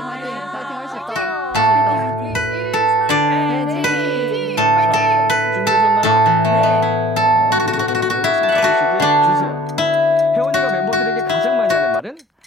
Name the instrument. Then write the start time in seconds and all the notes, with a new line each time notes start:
guzheng
Already playing: D3 D5
1.16 F#4
1.55 A2 A4
2.35 B4
2.73 A4
3.09 D3 D5
3.84 B4
4.57 A2 A4
4.93 A4
5.30 B4
5.67 A4
6.03 A2 A4
6.26 E3
6.45 A3
6.63 B3
6.82 E4
7.16 A4
7.52 F#4
7.60 F#4
7.68 F#4
7.73 F#4
7.79 F#4
7.88 F#4
7.95 F#4
8.02 F#4
8.10 F#4
8.24 E4
8.43 A5
8.49 E5 F#5
8.55 B4 D5
8.62 F#4 A4
9.00 D3 D4
9.50 B3
9.78 E4
10.54 F#4
10.93 F#4
11.29 E4
11.70 F#4